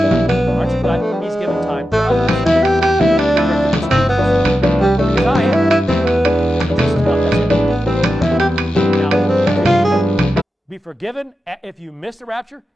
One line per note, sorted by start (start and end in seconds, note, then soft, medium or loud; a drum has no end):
0.00 0.34 E3 medium
0.00 0.34 G3 medium
0.00 0.35 B3 medium
0.00 0.35 D4 medium
0.00 0.27 E4 loud
0.11 0.96 B1 medium
0.11 high conga medium
0.11 low timbale medium
0.11 short guiro medium
0.28 0.67 B3 loud
0.28 high conga medium
0.28 high timbale medium
0.28 short guiro medium
0.47 0.73 F3 medium
0.47 0.73 A3 medium
0.47 0.73 B3 medium
0.47 0.73 D4 medium
0.66 0.83 C4 medium
0.83 1.20 F3 medium
0.83 1.20 A3 medium
0.83 1.03 B3 medium
0.83 1.20 B3 medium
0.83 1.20 D4 medium
1.01 1.14 A3 medium
1.13 1.22 G3 medium
1.20 1.75 G#3 medium
1.47 1.79 E2 medium
1.47 1.79 F3 medium
1.47 1.79 G#3 medium
1.47 1.79 B3 medium
1.47 1.79 D4 medium
1.92 2.43 A1 medium
1.92 2.11 A3 loud
1.92 2.11 A4 medium
1.92 high conga soft
1.92 long guiro medium
2.10 2.42 G3 medium
2.10 2.30 B3 medium
2.10 2.42 B3 medium
2.10 2.42 C4 medium
2.10 2.43 E4 medium
2.10 2.30 B4 medium
2.10 high conga soft
2.28 2.45 C4 medium
2.28 2.46 C5 medium
2.28 high conga medium
2.28 high timbale loud
2.28 short guiro medium
2.28 claves medium
2.45 2.97 E2 medium
2.45 2.64 E4 loud
2.45 2.67 E5 medium
2.45 high conga medium
2.45 short guiro medium
2.55 2.87 G3 medium
2.55 2.87 B3 medium
2.55 2.88 C4 medium
2.55 2.88 E4 medium
2.63 2.80 G4 medium
2.63 2.82 G5 loud
2.63 high conga soft
2.63 high timbale medium
2.63 long guiro medium
2.81 3.01 G4 loud
2.81 3.03 G5 medium
2.81 high conga soft
2.81 high timbale loud
2.81 claves medium
3.00 3.85 D2 medium
3.00 3.26 G3 medium
3.00 3.26 B3 medium
3.00 3.26 C4 medium
3.00 3.20 E4 loud
3.00 3.26 E4 medium
3.00 3.21 E5 medium
3.00 high conga loud
3.00 low timbale medium
3.00 short guiro medium
3.18 3.73 D4 loud
3.18 3.73 D5 medium
3.18 high conga soft
3.18 high timbale medium
3.18 short guiro medium
3.36 3.68 F3 medium
3.36 3.68 A3 medium
3.36 3.69 C4 medium
3.36 3.69 E4 loud
3.36 high conga soft
3.36 high timbale loud
3.36 long guiro medium
3.36 claves medium
3.55 high conga soft
3.73 high conga loud
3.73 high timbale medium
3.73 short guiro medium
3.82 4.07 F3 medium
3.82 4.07 A3 medium
3.82 4.08 C4 medium
3.82 4.08 E4 medium
3.90 4.41 G1 loud
3.90 4.08 C4 loud
3.90 4.07 C5 medium
3.90 high conga soft
3.90 low conga medium
3.90 high timbale medium
3.90 short guiro medium
3.90 claves medium
4.08 4.59 B3 loud
4.08 4.59 B4 medium
4.08 high conga soft
4.08 long guiro medium
4.17 4.49 F3 medium
4.17 4.50 A3 medium
4.17 4.50 B3 medium
4.17 4.50 D4 medium
4.27 high conga soft
4.45 5.29 C2 medium
4.45 high conga medium
4.45 high timbale medium
4.45 short guiro medium
4.45 claves medium
4.62 4.81 F3 loud
4.62 4.81 A3 medium
4.62 4.81 B3 medium
4.62 4.81 D4 loud
4.62 high conga medium
4.62 high timbale medium
4.62 short guiro medium
4.80 4.97 G3 medium
4.80 4.98 G4 medium
4.80 high conga soft
4.80 long guiro medium
4.98 5.30 E3 medium
4.98 5.30 G3 medium
4.98 5.17 A3 medium
4.98 5.31 A3 medium
4.98 5.31 D4 medium
4.98 5.18 A4 medium
4.98 high conga soft
5.16 5.36 B3 medium
5.16 5.36 B4 medium
5.16 high conga loud
5.16 high timbale medium
5.16 short guiro medium
5.16 claves medium
5.34 5.85 G2 loud
5.34 5.54 C4 loud
5.34 5.54 C5 medium
5.34 high conga loud
5.34 short guiro medium
5.43 5.75 E3 medium
5.43 5.76 G3 medium
5.43 5.76 A3 medium
5.43 5.76 B3 medium
5.53 5.70 E4 loud
5.53 5.70 E5 medium
5.53 high conga soft
5.53 high timbale medium
5.53 long guiro medium
5.70 5.79 E4 medium
5.70 5.77 E5 medium
5.70 high conga soft
5.70 high timbale loud
5.70 claves medium
5.88 6.73 E2 loud
5.88 6.14 E3 medium
5.88 6.14 G3 medium
5.88 6.14 A3 medium
5.88 6.06 C4 medium
5.88 6.15 E4 loud
5.88 6.07 C5 medium
5.88 high conga medium
5.88 short guiro medium
6.05 6.60 B3 medium
6.05 6.60 B4 medium
6.05 high conga soft
6.05 high timbale medium
6.05 short guiro medium
6.24 6.56 E3 medium
6.24 6.56 G#3 medium
6.24 6.57 B3 medium
6.24 6.57 D4 medium
6.24 high conga soft
6.24 high timbale loud
6.24 long guiro medium
6.24 claves medium
6.42 high conga soft
6.60 high conga medium
6.60 high timbale medium
6.60 short guiro medium
6.69 6.95 E3 medium
6.69 6.95 G#3 medium
6.69 6.95 B3 medium
6.69 6.95 D4 medium
6.78 7.28 E2 loud
6.78 6.97 A3 medium
6.78 6.98 A4 medium
6.78 high conga soft
6.78 low conga medium
6.78 high timbale loud
6.78 short guiro medium
6.78 claves medium
6.96 7.50 G#3 medium
6.96 7.51 G#4 medium
6.96 high conga soft
6.96 low conga medium
6.96 long guiro medium
7.05 7.37 E3 medium
7.05 7.37 G#3 medium
7.05 7.37 B3 medium
7.05 7.38 D4 loud
7.15 high conga soft
7.32 8.16 A1 loud
7.32 high conga medium
7.32 high timbale medium
7.32 short guiro medium
7.32 claves medium
7.50 7.68 E3 medium
7.50 7.68 G#3 medium
7.50 7.69 B3 medium
7.50 7.69 D4 loud
7.50 high conga medium
7.50 high timbale medium
7.50 short guiro medium
7.68 7.85 B3 medium
7.68 7.85 B4 medium
7.68 high conga soft
7.68 long guiro medium
7.86 8.18 E3 medium
7.86 8.18 G3 medium
7.86 8.18 B3 medium
7.86 8.06 C4 medium
7.86 8.18 C4 medium
7.86 8.06 C5 medium
7.86 high conga soft
8.04 8.23 D4 medium
8.04 8.24 D5 medium
8.04 high conga loud
8.04 high timbale loud
8.04 short guiro medium
8.04 claves medium
8.21 8.72 E2 loud
8.21 8.39 E4 medium
8.21 8.39 E5 medium
8.21 high conga loud
8.21 short guiro medium
8.30 8.62 E3 medium
8.30 8.63 G3 medium
8.30 8.63 B3 medium
8.30 8.63 C4 medium
8.40 8.48 G4 medium
8.40 8.46 G5 medium
8.40 high conga soft
8.40 high timbale medium
8.40 long guiro medium
8.58 high conga soft
8.58 high timbale loud
8.58 claves medium
8.75 9.59 G2 medium
8.75 9.01 E3 medium
8.75 9.01 G3 medium
8.75 9.01 B3 medium
8.75 9.01 C4 loud
8.75 high conga medium
8.75 short guiro medium
8.93 high conga soft
8.93 high timbale medium
8.93 short guiro medium
9.11 9.43 F3 medium
9.11 9.43 G#3 medium
9.11 9.28 B3 medium
9.11 9.43 B3 medium
9.11 9.44 D4 medium
9.11 9.29 B4 medium
9.11 high conga soft
9.11 high timbale medium
9.11 long guiro medium
9.11 claves medium
9.29 9.49 C4 medium
9.29 9.48 C5 medium
9.29 high conga soft
9.47 9.65 D4 medium
9.47 9.65 D5 medium
9.47 high conga loud
9.47 high timbale medium
9.47 short guiro medium
9.56 9.81 F3 medium
9.56 9.82 G#3 medium
9.56 9.82 B3 medium
9.56 9.82 D4 medium
9.65 10.15 G2 loud
9.65 9.82 F4 loud
9.65 9.82 F5 medium
9.65 high conga soft
9.65 low conga medium
9.65 high timbale medium
9.65 short guiro medium
9.65 claves medium
9.83 10.01 G#4 loud
9.83 10.00 G#5 medium
9.83 high conga soft
9.83 long guiro medium
9.91 10.23 F3 medium
9.91 10.24 G#3 medium
9.91 10.24 B3 medium
9.91 10.24 D4 medium
10.01 high conga soft
10.19 10.42 C2 loud
10.19 high conga loud
10.19 high timbale medium
10.19 short guiro medium
10.19 claves medium
10.36 10.42 F3 loud
10.36 10.42 G#3 medium
10.36 10.42 B3 medium
10.36 10.42 E4 loud
10.36 high conga medium
10.36 high timbale medium
10.36 short guiro medium